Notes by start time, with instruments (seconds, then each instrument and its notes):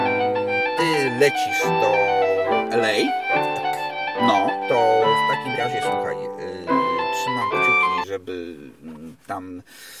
Already playing: lute B2 B3 D#4 F#4, cello B2
0.06 violin G5
0.20 violin F#5
0.35 violin A5
0.48 violin G5
0.66 violin A5
0.77 lute D#3, cello D#3, violin B5
0.93 violin G5
1.07 violin A5
1.21 violin G5
1.35 violin F#5
1.50 violin G5
1.59 lute B3 E4 G4
1.64 lute E2, cello E2, violin A5
1.93 violin G5
2.08 violin F#5
2.22 violin E5
2.37 violin E5
2.44 lute C4 E4 G4
2.49 lute A2, cello A2, violin D5
2.79 violin E5
2.94 violin G5
3.08 violin F#5
3.22 violin G5
3.29 lute C4 D4 F#4
3.34 cello D3, lute D3, violin A5
3.65 violin F#5
3.78 violin A5
3.92 violin G5
4.07 violin A5
4.15 lute B3 D4 G4
4.19 cello G2, lute G2, violin B5
4.34 violin G5
4.48 violin A5
4.63 violin G5
4.77 violin F#5
5.00 lute D2 D4 A4, cello D2
5.05 violin B5
5.33 violin A5
5.47 violin G5
5.60 violin F#5
5.72 violin F#5
5.82 lute G2 D4 B4, cello G2
6.67 lute C3 E4 B4, cello C3, violin C6
6.99 violin A5
7.27 violin B5
7.41 violin C6
7.51 lute A3 F#4 C5, violin D6
7.55 cello F#2, lute F#2
7.83 violin C6
7.97 violin A5